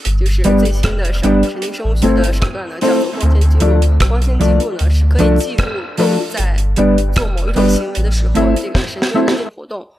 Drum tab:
HH |x--x--x--x--x--x--x--x--x-----x--x--x-----o-----|x--x--x--x--x--x--x--x--x-----x--x--x-----o-----|x--x--x--x--x--x--o--x--x-----x--x--------------|
SD |------------r-----------------------r-----------|------------r-----------------------r-----------|------------r-----------------------o---o---o---|
BD |------------o-----------------------o-----------|------------o-----------------------o-----------|------------o-----------------------o-----------|